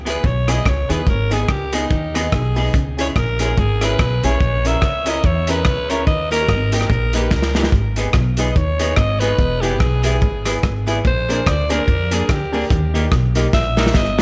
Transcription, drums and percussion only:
0.06 closed hi-hat
0.24 kick
0.48 cross-stick, closed hi-hat
0.66 kick, cross-stick
0.90 closed hi-hat
1.07 kick, cabasa
1.31 closed hi-hat, cabasa
1.49 kick, cross-stick, cabasa
1.73 closed hi-hat, cabasa
1.91 kick, cabasa
2.15 cross-stick, closed hi-hat, cabasa
2.32 kick, cross-stick, cabasa
2.56 open hi-hat, cabasa
2.74 kick, hi-hat pedal, cabasa
2.98 closed hi-hat, cabasa
3.16 kick, cross-stick, cabasa
3.39 closed hi-hat, cabasa
3.57 kick, cabasa
3.81 cross-stick, closed hi-hat, cabasa
3.99 kick, cross-stick, cabasa
4.23 closed hi-hat, cabasa
4.41 kick, cabasa
4.65 closed hi-hat, cabasa
4.82 kick, cross-stick, cabasa
5.06 closed hi-hat, cabasa
5.24 kick, cabasa
5.47 closed hi-hat, cabasa
5.65 kick, cross-stick, cabasa
5.90 closed hi-hat, cabasa
6.07 kick, cabasa
6.31 closed hi-hat, cabasa
6.49 kick, cross-stick, cabasa
6.72 closed hi-hat, cabasa
6.81 cross-stick
6.90 kick, cabasa
7.13 closed hi-hat, cabasa
7.31 kick, snare, cabasa
7.42 snare
7.55 snare, cabasa
7.63 snare
7.72 kick, cabasa
7.96 closed hi-hat, cabasa
8.13 kick, cross-stick, cabasa
8.37 closed hi-hat, cabasa
8.56 kick, cabasa
8.79 closed hi-hat, cabasa
8.96 kick, cross-stick, cabasa
9.20 closed hi-hat, cabasa
9.39 kick, cabasa
9.62 closed hi-hat, cabasa
9.80 kick, cross-stick, cabasa
10.03 closed hi-hat, cabasa
10.21 kick, cabasa
10.45 cross-stick, closed hi-hat, cabasa
10.63 kick, cross-stick, cabasa
10.87 closed hi-hat, cabasa
11.05 kick, cabasa
11.29 closed hi-hat, cabasa
11.46 kick, cross-stick, cabasa
11.69 closed hi-hat, cabasa
11.88 kick, cabasa
12.11 closed hi-hat, cabasa
12.29 kick, cross-stick, cabasa
12.53 open hi-hat, cabasa
12.70 kick, hi-hat pedal, cabasa
12.95 closed hi-hat, cabasa
13.12 kick, cross-stick, cabasa
13.35 closed hi-hat, cabasa
13.53 kick, snare, cabasa
13.77 snare, cabasa
13.86 snare
13.94 kick, snare, cabasa

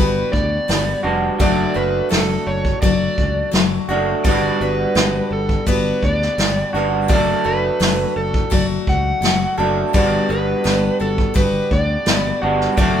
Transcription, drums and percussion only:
0.33 kick
0.69 snare, open hi-hat
1.40 kick, open hi-hat
2.11 snare, open hi-hat
2.65 kick
2.83 kick, open hi-hat
3.18 kick
3.53 snare, open hi-hat
4.24 kick, open hi-hat
4.95 snare, open hi-hat
5.49 kick
5.66 kick, open hi-hat
6.03 kick
6.22 snare
6.38 snare, open hi-hat
7.09 kick, open hi-hat
7.81 snare, open hi-hat
8.34 kick
8.52 kick, open hi-hat
8.87 kick
9.23 snare, open hi-hat
9.94 kick, open hi-hat
10.65 snare, open hi-hat
11.18 kick
11.36 kick, open hi-hat
11.71 kick
12.06 snare, open hi-hat
12.61 snare
12.77 kick, open hi-hat

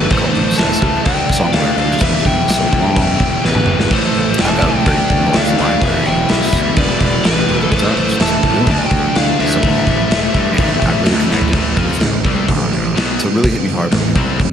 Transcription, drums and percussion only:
0.10 kick, crash
0.35 crash
0.58 snare, crash
0.82 kick, crash
1.05 kick, crash
1.29 kick, crash
1.53 snare, crash
1.78 crash
2.00 kick, crash
2.25 kick, crash
2.49 snare, crash
2.73 kick, crash
2.96 kick, crash
3.20 kick, crash
3.45 snare
3.55 mid tom
3.66 mid tom
3.80 snare
3.91 kick, crash
4.14 crash
4.38 snare, crash
4.62 kick, crash
4.86 kick, crash
5.10 kick, crash
5.33 snare, crash
5.58 crash
5.82 kick, crash
6.05 crash
6.29 snare, crash
6.52 kick, crash
6.76 kick, crash
7.01 kick, crash
7.24 snare, crash
7.48 crash
7.72 kick, crash
7.97 crash
8.20 snare, crash
8.43 kick, crash
8.67 kick, crash
8.91 kick, crash
9.15 snare, crash
9.40 crash
9.63 kick, crash
9.87 kick, crash
10.11 snare, crash
10.34 kick, crash
10.58 kick, crash
10.82 kick, crash
11.06 snare, crash
11.31 snare
11.41 floor tom
11.53 kick, crash
11.77 kick, crash
12.00 snare, crash
12.25 kick, crash
12.48 kick, crash
12.73 crash
12.97 snare, crash
13.21 crash
13.44 kick, crash
13.68 crash
13.92 snare, crash
14.16 kick, crash
14.40 kick, crash

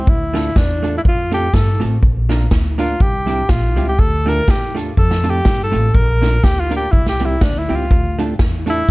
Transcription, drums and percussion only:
0.07 kick
0.35 snare, closed hi-hat
0.56 kick, snare
0.84 closed hi-hat
1.05 kick
1.32 closed hi-hat
1.54 kick, snare
1.82 closed hi-hat
2.03 kick
2.30 snare, closed hi-hat
2.51 kick, snare
2.79 closed hi-hat
3.00 kick
3.28 closed hi-hat
3.49 kick, snare
3.77 closed hi-hat
3.99 kick
4.28 closed hi-hat
4.48 kick, snare
4.77 closed hi-hat
4.97 kick
5.11 snare
5.24 closed hi-hat
5.45 kick, snare
5.73 closed hi-hat
5.95 kick
6.22 snare, closed hi-hat
6.44 kick, snare
6.72 closed hi-hat
6.93 kick
7.06 snare
7.19 closed hi-hat
7.41 kick, snare
7.69 open hi-hat
7.91 kick, hi-hat pedal
8.19 closed hi-hat
8.39 kick, snare
8.67 closed hi-hat

